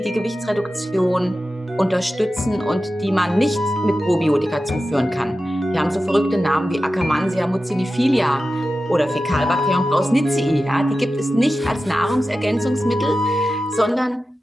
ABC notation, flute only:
X:1
M:5/4
L:1/8
Q:1/4=130
K:Blyd
V:1 name="Flute"
d6- d e2 f- | f3 g2 b2 a2 g | f e2 f e2 z4 | z3 f g a4 b- |
b3 g e2 z4 | z3 g a b4 c' |]